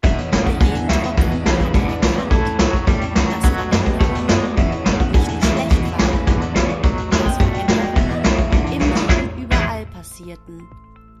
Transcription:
<<
  \new Staff \with { instrumentName = "Clean electric guitar" } { \time 4/4 \key e \major \tempo 4 = 212 e''8 cis''4 fis''8 gis''8 gis''8 e''4 | r4 <gis' b'>8 <gis' b'>8 <gis' b'>8 <b' d''>8 <b' d''>8 <b' d''>8 | a'4 r2. | r4 <g' b'>8 <g' b'>8 <g' b'>8 <b' d''>8 <b' d''>8 <b' d''>8 |
e''8 cis''4 fis''8 gis''8 gis''8 e''4 | r4 <gis' b'>8 <gis' b'>8 <gis' b'>8 <b' d''>8 <b' d''>8 <b' d''>8 | r4. g''8 d''8 g''8 d''8 g''8 | e''8 e''2 r4. |
e''8 r4 e''8 r2 | }
  \new Staff \with { instrumentName = "Steel-string acoustic guitar" } { \time 4/4 \key e \major <e, b, e gis b e'>8 <e gis b e'>8 <e, b, e gis b e'>8 <e gis b e'>8 <e gis b e'>8 <e gis b e'>8 <e, b, e gis b e'>8 <e gis b e'>8 | <e, b, e gis b e'>8 <e gis b e'>8 <e, b, e gis b e'>8 <e gis b e'>8 <e gis b e'>8 <e gis b e'>8 <e, b, e gis b e'>8 <e gis b e'>8 | <a, e a cis' e'>8 <a cis' e'>8 <a, e a cis' e'>8 <a cis' e'>8 <e a cis' e'>8 <a cis' e'>8 <a, e a cis' e'>8 <a cis' e'>8 | <b, dis a b fis'>8 <a b fis'>8 <b, dis a b fis'>8 <a b fis'>8 <dis a b fis'>8 <a b fis'>8 <b, dis a b fis'>8 <a b fis'>8 |
<e, b, e gis b e'>8 <e gis b e'>8 <e, b, e gis b e'>8 <e gis b e'>8 <e gis b e'>8 <e gis b e'>8 <e, b, e gis b e'>8 <e gis b e'>8 | <e, b, e gis b e'>8 <e gis b e'>8 <e, b, e gis b e'>8 <e gis b e'>8 <e gis b e'>8 <e gis b e'>8 <e, b, e gis b e'>8 <e gis b e'>8 | <b, dis a b fis'>8 <a b fis'>8 <b, dis a b fis'>8 <a b fis'>8 <dis a b fis'>8 <a b fis'>8 <b, dis a b fis'>8 <a b fis'>8 | <e, b, e gis b e'>8 <e gis b e'>8 <e, b, e gis b e'>8 <e gis b e'>8 <e gis b e'>8 <e gis b e'>8 <e, b, e gis b e'>8 <e gis b e'>8 |
<e, b, e gis b e'>8 r4 <e, b, e gis b e'>8 r2 | }
  \new Staff \with { instrumentName = "Clean electric guitar" } { \clef bass \time 4/4 \key e \major <e, b,>4 <e, cis>4 <e, d>4 <e, cis>4 | <e, b,>4 <e, cis>4 <e, d>4 <e, cis>4 | <a, e>4 <a, fis>4 <a, g>4 <a, fis>4 | <b, fis>4 <b, gis>4 <b, a>4 <b, gis>4 |
<e, b,>4 <e, cis>4 <e, d>4 <e, cis>4 | <e, b,>4 <e, cis>4 <e, d>4 <e, cis>4 | <b, fis>4 <b, gis>4 <b, a>4 <b, gis>4 | <e, b,>4 <e, cis>4 <e, d>4 <e, cis>4 |
<e gis b e' gis'>8 r4 <e gis b e' gis'>8 r2 | }
  \new Staff \with { instrumentName = "Upright bass" } { \clef bass \time 4/4 \key e \major e,,8 r8 gis,,8 r8 b,,8 r8 cis,8 r8 | cis,8 r8 b,,8 r8 gis,,8 r8 b,,8 r8 | a,,8 r8 cis,8 r8 e,8 r8 cis,8 r8 | b,,8 r8 fis,8 r8 dis,8 r8 fis,8 r8 |
e,,8 r8 gis,,8 r8 b,,8 r8 cis,8 r8 | cis,8 r8 b,,8 r8 gis,,8 r8 ais,,8 r8 | b,,8 r8 dis,8 r8 fis,8 r8 a,8 r8 | e,,8 r8 b,,8 r8 gis,,8 r8 b,,8 r8 |
e,,8 r4 e,,8 r2 | }
  \new DrumStaff \with { instrumentName = "Drums" } \drummode { \time 4/4 <hh bd>8 hh8 <hh sn>8 <hh bd>8 <hh bd>8 hh8 <hh sn>8 hh8 | <hh bd>8 hh8 <hh sn>8 <hh bd>8 <hh bd>8 hh8 <hh sn>8 hh8 | <hh bd>8 hh8 <hh sn>8 <hh bd>8 <hh bd>8 hh8 <hh sn>8 hh8 | <hh bd>8 hh8 <hh sn>8 <hh bd>8 <hh bd>8 hh8 <hh sn>8 hh8 |
<hh bd>8 hh8 <hh sn>8 <hh bd>8 <hh bd>8 hh8 <hh sn>8 hh8 | <hh bd>8 hh8 <hh sn>8 <hh bd>8 <hh bd>8 hh8 <hh sn>8 hh8 | <hh bd>8 hh8 <hh sn>8 <hh bd>8 <hh bd>8 hh8 <hh sn>8 hh8 | <hh bd>8 hh8 <hh sn>8 <hh bd>8 <hh bd>8 hh8 sn8 sn8 |
<bd sn>4 r8 <cymc bd>8 r4 r4 | }
>>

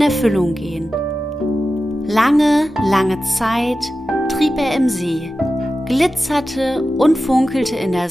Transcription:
\new Staff \with { instrumentName = "Felt piano" } { \time 6/8 \key c \lydian \tempo 4. = 45 << { c''4 d''2 | a''4. g''4. | e''4 r4. a'8 | } \\ { d,4. <a d' fis'>4. | c,4. <c' e' g'>4. | c,4. <c' e' g'>4. | } >> }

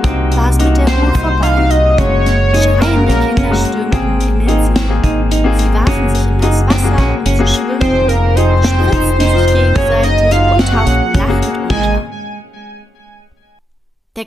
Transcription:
<<
  \new Staff \with { instrumentName = "Analog synth lead" } { \time 7/8 \key aes \mixolydian \tempo 4 = 108 r4. c''4 f''8 ees''8 | des''4. bes'4. r8 | r2. r8 | r2. r8 |
c''8 bes'8 c''4. c''4 | des''8 ees''8 f''8 ges''4 r4 | aes''8 r2. | }
  \new Staff \with { instrumentName = "Grand piano" } { \time 7/8 \key aes \mixolydian <c bes ees' ges'>4 <c bes ees' ges'>8. <c bes ees' ges'>4 <c bes ees' ges'>8. | <aes bes ges'>4 <aes bes aes'>8. <aes bes ges'>4 <aes bes ges'>8. | <bes c' aes'>4 <bes c' aes'>8. <bes c' aes'>4 <bes c' aes'>8. | <bes ges' aes'>4 <bes ges' aes'>8. <bes ges' aes'>4 <bes ges' aes'>8. |
<f ees' aes'>4 <f ees' aes'>8. <f ees' aes'>4 <f ees' f'>8. | <bes ges' aes'>4 <bes ges' aes'>8. <bes ges' aes'>4 <bes ges' aes'>8. | <bes c' aes'>8 r2. | }
  \new Staff \with { instrumentName = "Clean electric guitar" } { \time 7/8 \key aes \mixolydian c'4 ees'8 c'8 ees'8 ees'4 | des'4 ees'8 c'8 des'8 des'4 | c'4 ees'8 c'8 ees'8 ees'4 | des'4 ees'8 c'8 des'8 des'4 |
c'4 ees'8 c'8 ees'8 ees'4 | des'4 ees'8 c'8 des'8 des'4 | aes8 r2. | }
  \new Staff \with { instrumentName = "Trombone" } { \time 7/8 \key aes \mixolydian r2. r8 | r4. bes4. r8 | r2. r8 | r2. r8 |
c'8 bes8 c'4. c'4 | des'8 ees'8 f'8 ges'4 r4 | aes8 r2. | }
  \new Staff \with { instrumentName = "Fingered electric bass" } { \clef bass \time 7/8 \key aes \mixolydian c,2 c,4. | ges,,2 bes,,16 r16 ges,,8 r8 | aes,,2 aes,,4. | ges,,2 bes,,16 r16 ges,,8 r8 |
f,,2 f,,4. | ges,,2 bes,,16 r16 ges,,8 r8 | aes,,8 r2. | }
  \new DrumStaff \with { instrumentName = "Drums" } \drummode { \time 7/8 <hh bd>8 hh8 hh8 <hh sn>8 <hh bd>8 hh8 hh8 | <hh bd>8 <hh sn>8 hh8 <hh sn>8 <hh sn>8 <hh bd>8 hh8 | <hh bd>8 hh8 hh8 <hh sn>8 <hh bd>8 hh8 hh8 | <hh bd>8 hh8 hh8 <hh sn>8 <hh bd sn>8 hh8 hh8 |
<hh bd>8 hh8 hh8 <hh sn>8 <hh bd>8 <hh sn>8 hh8 | <hh bd>8 hh8 hh8 <hh sn>8 hh8 <hh bd>8 hh8 | <cymc bd>4. r4 r4 | }
>>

